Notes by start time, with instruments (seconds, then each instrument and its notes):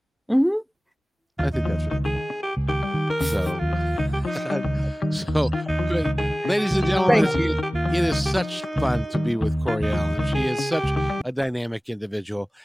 1.39 fingered electric bass D#2, alto saxophone F4, muted clean electric guitar stroke
1.53 fingered electric bass D#2, alto saxophone D#4
1.65 clean electric guitar F3
1.91 fingered electric bass C#2, clean electric guitar D#3, alto saxophone D#4
2.05 clean electric guitar D#3, alto saxophone G#4
2.30 muted clean electric guitar stroke
2.43 alto saxophone G4
2.57 fingered electric bass C#2
2.68 clean electric guitar D#3, alto saxophone G4
2.83 clean electric guitar G3
2.94 fingered electric bass D#3
3.09 clean electric guitar D#3, alto saxophone A#4, muted fingered electric bass stroke
3.20 fingered electric bass D#2, clean electric guitar C#3
3.46 clean electric guitar D#3, alto saxophone G4
3.60 fingered electric bass D#2, alto saxophone F4
3.73 clean electric guitar F3
3.98 fingered electric bass C#2, clean electric guitar D#3, alto saxophone D#4
4.14 alto saxophone G4
4.25 clean electric guitar F3, alto saxophone D#4
4.50 clean electric guitar G3
4.64 fingered electric bass C#2, clean electric guitar D#3
5.02 fingered electric bass D#3, clean electric guitar G3
5.16 muted fingered electric bass stroke
5.28 fingered electric bass D#2, clean electric guitar D#3
5.53 clean electric guitar D#3, alto saxophone F4
5.69 fingered electric bass D#2, alto saxophone D#4
5.79 clean electric guitar F3
6.05 fingered electric bass C#2, clean electric guitar D#3, alto saxophone D#4
6.18 clean electric guitar D#3, alto saxophone G#4
6.45 clean electric guitar C#3
6.58 alto saxophone G4
6.71 fingered electric bass C#2
6.83 clean electric guitar D#3, alto saxophone G4
6.97 clean electric guitar G3
7.08 fingered electric bass D#3
7.22 clean electric guitar D#3, alto saxophone A#4, muted fingered electric bass stroke
7.34 fingered electric bass D#2, clean electric guitar C#3
7.59 clean electric guitar D#3
7.63 alto saxophone G4
7.73 fingered electric bass D#2, alto saxophone F4
7.85 clean electric guitar F3
8.11 fingered electric bass C#2, clean electric guitar D#3, alto saxophone D#4
8.26 alto saxophone G4
8.37 clean electric guitar F3, alto saxophone D#4
8.64 muted clean electric guitar stroke
8.76 fingered electric bass C#2, clean electric guitar D#3
9.14 fingered electric bass D#3, clean electric guitar G3
9.29 muted fingered electric bass stroke
9.41 fingered electric bass D#2, clean electric guitar D#3
9.68 clean electric guitar D#3, alto saxophone F4
9.80 fingered electric bass D#2, alto saxophone D#4
9.93 clean electric guitar F3
10.17 fingered electric bass C#2, clean electric guitar D#3, alto saxophone D#4
10.33 clean electric guitar D#3, alto saxophone G#4
10.58 clean electric guitar C#3
10.72 alto saxophone G4
10.83 fingered electric bass C#2
10.96 clean electric guitar D#3, alto saxophone G4
11.10 clean electric guitar G3